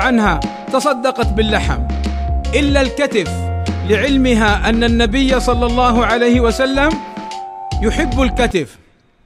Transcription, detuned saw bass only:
0.25 0.40 G#1 loud
1.23 2.82 C#2 medium
3.26 3.62 F2 medium
3.66 4.03 F2 medium
4.07 4.44 G#1 medium
4.47 6.06 F#1 loud
6.74 6.89 E1 loud
7.72 8.51 F#1 medium

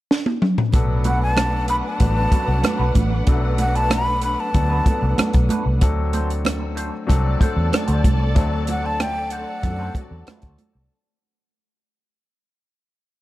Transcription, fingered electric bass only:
0.74 1.81 B1 medium
2.01 2.26 A1 medium
2.48 2.61 C2 medium
2.79 2.92 B1 medium
2.96 3.21 A1 medium
3.27 4.35 B1 medium
4.55 4.80 D2 medium
5.02 5.15 C2 medium
5.34 5.47 B1 medium
5.66 5.82 C2 medium
5.82 6.89 D2 medium
7.09 7.34 C2 medium
7.57 7.69 E2 medium
7.88 8.01 D2 medium
8.04 8.37 C2 medium
8.37 9.44 D2 medium
9.64 9.89 F#2 medium
10.11 10.23 E2 medium
10.28 muted fingered electric bass stroke soft
10.43 10.55 D2 medium
10.75 10.87 C2 medium

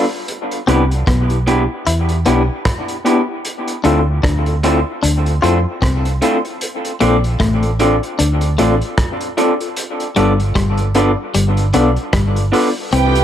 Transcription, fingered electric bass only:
0.68 1.05 C2 medium
1.08 1.66 B1 loud
1.87 2.24 E2 medium
2.27 2.48 B1 medium
3.85 4.21 D2 medium
4.24 4.82 D2 medium
5.04 5.40 D2 loud
5.43 5.64 F2 medium
5.82 6.19 C2 medium
7.02 7.38 A#1 medium
7.40 7.99 A1 medium
8.20 8.56 D2 medium
8.59 8.80 A1 medium
10.17 10.54 G1 medium
10.56 11.14 G1 medium
11.36 11.72 G1 loud
11.75 11.96 B1 medium
12.14 12.50 G1 medium
12.93 13.24 C2 loud

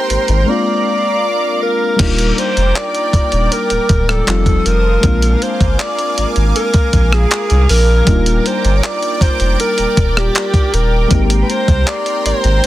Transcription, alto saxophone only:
0.00 0.50 C5 loud
0.49 1.62 D5 loud
1.63 2.40 A#4 loud
2.39 2.78 C5 loud
2.77 3.54 D5 loud
3.52 4.11 A#4 loud
4.09 4.68 A4 loud
4.67 5.44 A#4 loud
5.43 5.82 C5 loud
5.81 6.29 D5 loud
6.56 7.15 A#4 loud
7.14 7.70 G#4 loud
7.70 8.48 A#4 loud
8.47 8.79 C5 loud
8.77 8.85 C#5 medium
8.84 9.23 D5 loud
9.22 9.60 C5 loud
9.61 10.19 A#4 loud
10.18 10.76 G4 loud
10.75 11.23 A#4 loud
11.42 11.52 B4 medium
11.50 11.90 C5 loud
11.89 12.26 D5 loud
12.26 12.66 C5 loud

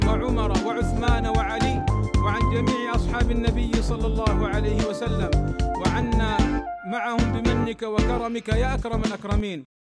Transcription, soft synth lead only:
0.56 0.99 F5 medium
1.03 1.11 F#5 medium
1.10 1.91 G5 loud
1.90 2.04 C6 loud
2.05 3.59 C6 loud
4.81 5.35 D5 loud
5.34 5.76 F5 loud
5.75 5.88 A#5 loud
5.86 6.27 A5 loud
6.28 6.38 A5 medium
6.39 6.68 G5 loud
6.66 7.72 F5 loud

